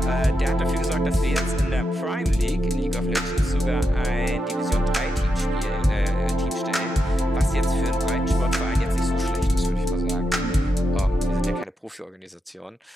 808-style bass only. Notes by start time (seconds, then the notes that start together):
Already playing: F1
0.24 F1
1.14 F1
1.59 F1
2.26 D1
3.38 F1
3.82 D1
4.72 D1
5.17 D1
5.84 F1
6.96 F1
7.41 F1
8.30 F1
8.75 F1
9.42 D1
10.54 F1
10.99 D1